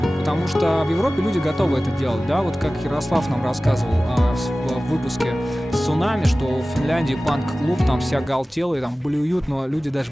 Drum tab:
HH |----------------|x-x-x-x-x-x-x-x-|
SD |------------o---|----r-------r-r-|
T2 |--------------o-|----------------|
FT |---------------o|----------------|
BD |----------------|o-------o-----o-|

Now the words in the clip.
Потому что в Европе люди готовы это делать, да, вот как Ярослав нам рассказывал э, в, выпуске с цунами, что в Финляндии панк-клуб, там вся галтела, и там блюют, но люди даже